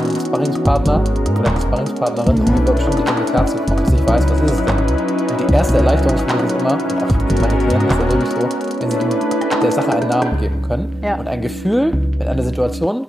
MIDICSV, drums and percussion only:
0, 0, Header, 1, 2, 480
1, 0, Start_track
1, 0, Tempo, 402685
1, 782, Time_signature, 4, 2, 24, 8
1, 15330, End_track
2, 0, Start_track
2, 0, Title_t, "Drums"
2, 1, Note_on_c, 9, 42, 23
2, 31, Note_off_c, 9, 42, 0
2, 31, Note_on_c, 9, 42, 25
2, 61, Note_off_c, 9, 42, 0
2, 61, Note_on_c, 9, 42, 41
2, 91, Note_off_c, 9, 42, 0
2, 91, Note_on_c, 9, 42, 31
2, 121, Note_off_c, 9, 42, 0
2, 121, Note_on_c, 9, 42, 55
2, 151, Note_off_c, 9, 42, 0
2, 151, Note_on_c, 9, 42, 36
2, 181, Note_off_c, 9, 42, 0
2, 181, Note_on_c, 9, 42, 68
2, 241, Note_off_c, 9, 42, 0
2, 241, Note_on_c, 9, 42, 76
2, 301, Note_off_c, 9, 42, 0
2, 301, Note_on_c, 9, 42, 65
2, 420, Note_off_c, 9, 42, 0
2, 421, Note_on_c, 9, 42, 40
2, 540, Note_off_c, 9, 42, 0
2, 541, Note_on_c, 9, 42, 88
2, 660, Note_off_c, 9, 42, 0
2, 660, Note_on_c, 9, 37, 61
2, 660, Note_on_c, 9, 42, 42
2, 779, Note_off_c, 9, 37, 0
2, 779, Note_off_c, 9, 42, 0
2, 781, Note_on_c, 9, 42, 62
2, 782, Note_on_c, 9, 36, 104
2, 900, Note_off_c, 9, 42, 0
2, 901, Note_off_c, 9, 36, 0
2, 901, Note_on_c, 9, 42, 36
2, 1020, Note_off_c, 9, 42, 0
2, 1020, Note_on_c, 9, 42, 89
2, 1140, Note_off_c, 9, 42, 0
2, 1261, Note_on_c, 9, 42, 62
2, 1380, Note_off_c, 9, 42, 0
2, 1381, Note_on_c, 9, 42, 37
2, 1500, Note_off_c, 9, 42, 0
2, 1501, Note_on_c, 9, 37, 46
2, 1501, Note_on_c, 9, 42, 93
2, 1620, Note_off_c, 9, 37, 0
2, 1620, Note_off_c, 9, 42, 0
2, 1621, Note_on_c, 9, 37, 50
2, 1621, Note_on_c, 9, 42, 39
2, 1740, Note_off_c, 9, 37, 0
2, 1740, Note_off_c, 9, 42, 0
2, 1741, Note_on_c, 9, 39, 115
2, 1741, Note_on_c, 9, 42, 62
2, 1861, Note_off_c, 9, 39, 0
2, 1861, Note_off_c, 9, 42, 0
2, 1862, Note_on_c, 9, 37, 70
2, 1862, Note_on_c, 9, 42, 40
2, 1922, Note_off_c, 9, 42, 0
2, 1922, Note_on_c, 9, 42, 91
2, 1981, Note_off_c, 9, 37, 0
2, 2041, Note_off_c, 9, 42, 0
2, 2103, Note_on_c, 9, 42, 40
2, 2222, Note_off_c, 9, 42, 0
2, 2222, Note_on_c, 9, 37, 34
2, 2222, Note_on_c, 9, 42, 63
2, 2341, Note_off_c, 9, 37, 0
2, 2341, Note_off_c, 9, 42, 0
2, 2342, Note_on_c, 9, 42, 41
2, 2461, Note_off_c, 9, 42, 0
2, 2462, Note_on_c, 9, 42, 90
2, 2581, Note_off_c, 9, 42, 0
2, 2582, Note_on_c, 9, 42, 39
2, 2612, Note_off_c, 9, 42, 0
2, 2612, Note_on_c, 9, 42, 33
2, 2642, Note_off_c, 9, 42, 0
2, 2642, Note_on_c, 9, 42, 26
2, 2672, Note_off_c, 9, 42, 0
2, 2672, Note_on_c, 9, 42, 21
2, 2701, Note_off_c, 9, 42, 0
2, 2701, Note_on_c, 9, 42, 61
2, 2702, Note_on_c, 9, 36, 105
2, 2821, Note_off_c, 9, 36, 0
2, 2821, Note_off_c, 9, 42, 0
2, 2822, Note_on_c, 9, 42, 34
2, 2941, Note_off_c, 9, 42, 0
2, 2941, Note_on_c, 9, 42, 85
2, 3060, Note_off_c, 9, 42, 0
2, 3062, Note_on_c, 9, 42, 37
2, 3181, Note_off_c, 9, 42, 0
2, 3181, Note_on_c, 9, 42, 61
2, 3300, Note_off_c, 9, 42, 0
2, 3301, Note_on_c, 9, 42, 37
2, 3421, Note_off_c, 9, 42, 0
2, 3422, Note_on_c, 9, 37, 47
2, 3482, Note_on_c, 9, 42, 87
2, 3541, Note_off_c, 9, 37, 0
2, 3541, Note_off_c, 9, 42, 0
2, 3541, Note_on_c, 9, 37, 45
2, 3541, Note_on_c, 9, 42, 36
2, 3661, Note_off_c, 9, 37, 0
2, 3661, Note_off_c, 9, 42, 0
2, 3662, Note_on_c, 9, 39, 116
2, 3662, Note_on_c, 9, 42, 61
2, 3781, Note_off_c, 9, 39, 0
2, 3781, Note_off_c, 9, 42, 0
2, 3782, Note_on_c, 9, 37, 72
2, 3782, Note_on_c, 9, 42, 37
2, 3901, Note_off_c, 9, 37, 0
2, 3901, Note_off_c, 9, 42, 0
2, 3902, Note_on_c, 9, 42, 86
2, 4021, Note_off_c, 9, 42, 0
2, 4022, Note_on_c, 9, 42, 38
2, 4141, Note_off_c, 9, 42, 0
2, 4141, Note_on_c, 9, 42, 61
2, 4261, Note_off_c, 9, 42, 0
2, 4262, Note_on_c, 9, 42, 36
2, 4381, Note_off_c, 9, 42, 0
2, 4382, Note_on_c, 9, 42, 86
2, 4501, Note_off_c, 9, 42, 0
2, 4501, Note_on_c, 9, 37, 61
2, 4501, Note_on_c, 9, 42, 39
2, 4621, Note_off_c, 9, 37, 0
2, 4621, Note_off_c, 9, 42, 0
2, 4621, Note_on_c, 9, 42, 58
2, 4622, Note_on_c, 9, 36, 101
2, 4740, Note_off_c, 9, 42, 0
2, 4741, Note_off_c, 9, 36, 0
2, 4741, Note_on_c, 9, 42, 35
2, 4861, Note_off_c, 9, 42, 0
2, 4861, Note_on_c, 9, 42, 81
2, 4980, Note_off_c, 9, 42, 0
2, 4981, Note_on_c, 9, 42, 35
2, 5100, Note_off_c, 9, 42, 0
2, 5101, Note_on_c, 9, 42, 61
2, 5220, Note_off_c, 9, 42, 0
2, 5221, Note_on_c, 9, 42, 35
2, 5340, Note_off_c, 9, 42, 0
2, 5341, Note_on_c, 9, 37, 49
2, 5341, Note_on_c, 9, 42, 85
2, 5460, Note_off_c, 9, 37, 0
2, 5460, Note_off_c, 9, 42, 0
2, 5461, Note_on_c, 9, 37, 47
2, 5461, Note_on_c, 9, 42, 37
2, 5580, Note_off_c, 9, 37, 0
2, 5580, Note_off_c, 9, 42, 0
2, 5581, Note_on_c, 9, 39, 107
2, 5581, Note_on_c, 9, 42, 56
2, 5700, Note_off_c, 9, 39, 0
2, 5700, Note_off_c, 9, 42, 0
2, 5700, Note_on_c, 9, 37, 71
2, 5700, Note_on_c, 9, 42, 38
2, 5820, Note_off_c, 9, 37, 0
2, 5820, Note_off_c, 9, 42, 0
2, 5821, Note_on_c, 9, 42, 84
2, 5940, Note_off_c, 9, 42, 0
2, 5941, Note_on_c, 9, 42, 36
2, 6060, Note_off_c, 9, 42, 0
2, 6061, Note_on_c, 9, 37, 32
2, 6061, Note_on_c, 9, 42, 61
2, 6180, Note_off_c, 9, 37, 0
2, 6180, Note_off_c, 9, 42, 0
2, 6181, Note_on_c, 9, 42, 39
2, 6300, Note_off_c, 9, 42, 0
2, 6301, Note_on_c, 9, 42, 78
2, 6420, Note_off_c, 9, 42, 0
2, 6421, Note_on_c, 9, 42, 39
2, 6540, Note_off_c, 9, 42, 0
2, 6540, Note_on_c, 9, 42, 61
2, 6542, Note_on_c, 9, 36, 100
2, 6660, Note_off_c, 9, 42, 0
2, 6661, Note_off_c, 9, 36, 0
2, 6661, Note_on_c, 9, 42, 35
2, 6780, Note_off_c, 9, 42, 0
2, 6781, Note_on_c, 9, 42, 85
2, 6900, Note_off_c, 9, 42, 0
2, 6901, Note_on_c, 9, 42, 38
2, 7020, Note_off_c, 9, 42, 0
2, 7021, Note_on_c, 9, 42, 60
2, 7140, Note_off_c, 9, 42, 0
2, 7141, Note_on_c, 9, 42, 35
2, 7261, Note_off_c, 9, 42, 0
2, 7261, Note_on_c, 9, 37, 49
2, 7261, Note_on_c, 9, 42, 85
2, 7380, Note_off_c, 9, 37, 0
2, 7380, Note_off_c, 9, 42, 0
2, 7381, Note_on_c, 9, 37, 52
2, 7381, Note_on_c, 9, 42, 37
2, 7501, Note_off_c, 9, 37, 0
2, 7501, Note_off_c, 9, 42, 0
2, 7502, Note_on_c, 9, 39, 103
2, 7502, Note_on_c, 9, 42, 59
2, 7621, Note_off_c, 9, 39, 0
2, 7621, Note_off_c, 9, 42, 0
2, 7622, Note_on_c, 9, 37, 72
2, 7622, Note_on_c, 9, 42, 34
2, 7741, Note_off_c, 9, 37, 0
2, 7741, Note_off_c, 9, 42, 0
2, 7742, Note_on_c, 9, 42, 84
2, 7861, Note_off_c, 9, 42, 0
2, 7862, Note_on_c, 9, 42, 36
2, 7981, Note_off_c, 9, 42, 0
2, 7982, Note_on_c, 9, 42, 59
2, 8101, Note_off_c, 9, 42, 0
2, 8101, Note_on_c, 9, 42, 37
2, 8221, Note_off_c, 9, 42, 0
2, 8221, Note_on_c, 9, 42, 84
2, 8340, Note_off_c, 9, 42, 0
2, 8341, Note_on_c, 9, 37, 29
2, 8341, Note_on_c, 9, 42, 37
2, 8401, Note_off_c, 9, 37, 0
2, 8401, Note_on_c, 9, 37, 35
2, 8460, Note_off_c, 9, 42, 0
2, 8461, Note_off_c, 9, 37, 0
2, 8461, Note_on_c, 9, 37, 40
2, 8461, Note_on_c, 9, 42, 59
2, 8462, Note_on_c, 9, 36, 96
2, 8521, Note_off_c, 9, 37, 0
2, 8521, Note_on_c, 9, 37, 46
2, 8580, Note_off_c, 9, 42, 0
2, 8581, Note_off_c, 9, 36, 0
2, 8581, Note_on_c, 9, 42, 36
2, 8640, Note_off_c, 9, 37, 0
2, 8701, Note_off_c, 9, 42, 0
2, 8701, Note_on_c, 9, 42, 82
2, 8781, Note_off_c, 9, 42, 0
2, 8781, Note_on_c, 9, 42, 67
2, 8821, Note_off_c, 9, 42, 0
2, 8821, Note_on_c, 9, 42, 39
2, 8861, Note_off_c, 9, 42, 0
2, 8861, Note_on_c, 9, 42, 55
2, 8941, Note_off_c, 9, 42, 0
2, 8941, Note_on_c, 9, 42, 59
2, 9061, Note_off_c, 9, 42, 0
2, 9062, Note_on_c, 9, 42, 36
2, 9181, Note_off_c, 9, 42, 0
2, 9181, Note_on_c, 9, 42, 87
2, 9301, Note_off_c, 9, 42, 0
2, 9302, Note_on_c, 9, 37, 51
2, 9302, Note_on_c, 9, 42, 35
2, 9421, Note_off_c, 9, 37, 0
2, 9421, Note_off_c, 9, 42, 0
2, 9422, Note_on_c, 9, 39, 108
2, 9422, Note_on_c, 9, 42, 58
2, 9541, Note_off_c, 9, 39, 0
2, 9541, Note_off_c, 9, 42, 0
2, 9542, Note_on_c, 9, 37, 81
2, 9542, Note_on_c, 9, 42, 36
2, 9662, Note_off_c, 9, 37, 0
2, 9662, Note_off_c, 9, 42, 0
2, 9662, Note_on_c, 9, 42, 86
2, 9781, Note_off_c, 9, 42, 0
2, 9782, Note_on_c, 9, 42, 37
2, 9842, Note_off_c, 9, 42, 0
2, 9842, Note_on_c, 9, 42, 31
2, 9902, Note_off_c, 9, 42, 0
2, 9902, Note_on_c, 9, 37, 36
2, 9902, Note_on_c, 9, 42, 60
2, 9962, Note_off_c, 9, 42, 0
2, 9962, Note_on_c, 9, 42, 19
2, 10021, Note_off_c, 9, 37, 0
2, 10022, Note_off_c, 9, 42, 0
2, 10022, Note_on_c, 9, 42, 39
2, 10141, Note_off_c, 9, 42, 0
2, 10141, Note_on_c, 9, 42, 87
2, 10261, Note_off_c, 9, 42, 0
2, 10262, Note_on_c, 9, 42, 39
2, 10302, Note_off_c, 9, 42, 0
2, 10302, Note_on_c, 9, 42, 31
2, 10342, Note_off_c, 9, 42, 0
2, 10342, Note_on_c, 9, 42, 26
2, 10382, Note_off_c, 9, 42, 0
2, 10382, Note_on_c, 9, 42, 62
2, 10422, Note_off_c, 9, 42, 0
2, 10422, Note_on_c, 9, 42, 15
2, 10461, Note_off_c, 9, 42, 0
2, 10461, Note_on_c, 9, 42, 12
2, 10502, Note_off_c, 9, 42, 0
2, 10502, Note_on_c, 9, 42, 39
2, 10621, Note_off_c, 9, 42, 0
2, 10621, Note_on_c, 9, 42, 90
2, 10741, Note_off_c, 9, 42, 0
2, 10741, Note_on_c, 9, 42, 38
2, 10860, Note_off_c, 9, 42, 0
2, 10861, Note_on_c, 9, 42, 65
2, 10980, Note_off_c, 9, 42, 0
2, 10981, Note_on_c, 9, 42, 38
2, 11100, Note_off_c, 9, 42, 0
2, 11101, Note_on_c, 9, 37, 52
2, 11101, Note_on_c, 9, 42, 90
2, 11221, Note_off_c, 9, 37, 0
2, 11221, Note_off_c, 9, 42, 0
2, 11222, Note_on_c, 9, 37, 51
2, 11222, Note_on_c, 9, 42, 38
2, 11341, Note_off_c, 9, 37, 0
2, 11341, Note_off_c, 9, 42, 0
2, 11341, Note_on_c, 9, 39, 105
2, 11341, Note_on_c, 9, 42, 64
2, 11460, Note_off_c, 9, 39, 0
2, 11460, Note_off_c, 9, 42, 0
2, 11462, Note_on_c, 9, 37, 81
2, 11462, Note_on_c, 9, 42, 40
2, 11581, Note_off_c, 9, 37, 0
2, 11581, Note_off_c, 9, 42, 0
2, 11581, Note_on_c, 9, 42, 91
2, 11700, Note_off_c, 9, 42, 0
2, 11701, Note_on_c, 9, 42, 39
2, 11820, Note_off_c, 9, 42, 0
2, 11821, Note_on_c, 9, 37, 57
2, 11821, Note_on_c, 9, 42, 63
2, 11940, Note_off_c, 9, 37, 0
2, 11940, Note_off_c, 9, 42, 0
2, 11941, Note_on_c, 9, 37, 62
2, 11941, Note_on_c, 9, 42, 40
2, 12060, Note_off_c, 9, 37, 0
2, 12060, Note_off_c, 9, 42, 0
2, 12061, Note_on_c, 9, 42, 86
2, 12180, Note_off_c, 9, 42, 0
2, 12180, Note_on_c, 9, 37, 85
2, 12180, Note_on_c, 9, 42, 40
2, 12300, Note_off_c, 9, 37, 0
2, 12300, Note_off_c, 9, 42, 0
2, 12541, Note_on_c, 9, 42, 83
2, 12660, Note_off_c, 9, 42, 0
2, 12660, Note_on_c, 9, 42, 38
2, 12779, Note_off_c, 9, 42, 0
2, 12780, Note_on_c, 9, 42, 60
2, 12899, Note_off_c, 9, 42, 0
2, 12900, Note_on_c, 9, 42, 36
2, 13019, Note_off_c, 9, 42, 0
2, 13021, Note_on_c, 9, 42, 82
2, 13140, Note_off_c, 9, 42, 0
2, 13140, Note_on_c, 9, 42, 36
2, 13259, Note_off_c, 9, 42, 0
2, 13260, Note_on_c, 9, 42, 59
2, 13380, Note_off_c, 9, 42, 0
2, 13381, Note_on_c, 9, 42, 36
2, 13500, Note_off_c, 9, 42, 0
2, 13501, Note_on_c, 9, 42, 82
2, 13620, Note_off_c, 9, 42, 0
2, 13621, Note_on_c, 9, 42, 36
2, 13681, Note_off_c, 9, 42, 0
2, 13681, Note_on_c, 9, 42, 28
2, 13741, Note_off_c, 9, 42, 0
2, 13741, Note_on_c, 9, 42, 59
2, 13801, Note_off_c, 9, 42, 0
2, 13801, Note_on_c, 9, 42, 19
2, 13861, Note_off_c, 9, 42, 0
2, 13861, Note_on_c, 9, 42, 39
2, 13980, Note_off_c, 9, 42, 0
2, 13981, Note_on_c, 9, 42, 82
2, 14100, Note_off_c, 9, 42, 0
2, 14101, Note_on_c, 9, 42, 39
2, 14220, Note_off_c, 9, 42, 0
2, 14221, Note_on_c, 9, 42, 60
2, 14340, Note_off_c, 9, 42, 0
2, 14341, Note_on_c, 9, 42, 33
2, 14461, Note_off_c, 9, 42, 0
2, 14461, Note_on_c, 9, 42, 85
2, 14581, Note_off_c, 9, 42, 0
2, 14581, Note_on_c, 9, 42, 37
2, 14701, Note_off_c, 9, 42, 0
2, 14701, Note_on_c, 9, 42, 56
2, 14821, Note_off_c, 9, 42, 0
2, 14822, Note_on_c, 9, 42, 36
2, 14941, Note_off_c, 9, 42, 0
2, 14941, Note_on_c, 9, 42, 82
2, 15061, Note_off_c, 9, 42, 0
2, 15062, Note_on_c, 9, 42, 36
2, 15181, Note_off_c, 9, 42, 0
2, 15182, Note_on_c, 9, 42, 58
2, 15301, Note_off_c, 9, 42, 0
2, 15330, End_track
0, 0, End_of_file